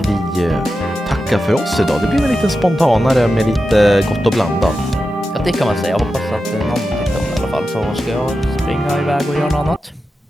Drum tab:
HH |x-x-x-x-x-x-x-o-|x-x-x-x-x-x-x-o-|x-x-x-x-x-x-x-o-|x-x-x-x-x-x-x-x-|
SD |----o-------o---|----o-----o-o---|----o-----o-o---|----o-------o---|
BD |o------o------o-|-------oo-----o-|o------o------o-|o------oo-----o-|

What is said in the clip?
vi eh, tackar för oss idag. Det blev en lite spontanare med lite gott och blandat. Ja, det kan man säga. Jag hoppas att eh, någon tyckte om det i alla fall. Så ska jag springa iväg och göra något annat.